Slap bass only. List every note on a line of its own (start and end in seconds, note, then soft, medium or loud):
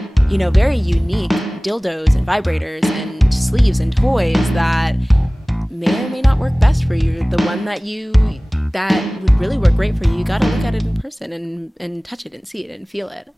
0.17 1.03 D2 medium
1.13 1.25 A1 medium
2.07 2.21 B1 loud
2.44 2.59 D#2 medium
3.21 3.88 B1 medium
3.97 5.02 B1 medium
5.10 5.25 E1 loud
5.48 5.63 A1 medium
6.24 7.11 E1 medium
7.20 7.33 B1 loud
8.14 8.29 A1 loud
8.52 8.66 D2 medium
9.28 9.96 A1 loud
10.05 11.02 A1 medium